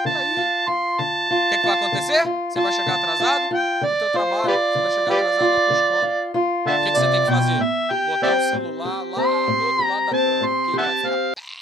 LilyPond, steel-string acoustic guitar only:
\new Staff \with { instrumentName = "Steel-string acoustic guitar" } { \time 12/8 \key d \dorian \tempo 4. = 64 << { r8 f'8 f'4 f'8 f'4 f'8 f'4 f'8 f'8 | r8 f'8 f'4 f'8 f'4 f'8 f'2 | r8 g'8 c'4 g'8 c'4 g'8 c'4 g'8 c'8 | } \\ { d4 r8 d4 r8 d4 r8 d4 r8 | d4 r8 d4 r8 d4 r8 d8 c8 b,8 | a,4 r8 a,4 r8 a,4 r8 a,4 r8 | } >> }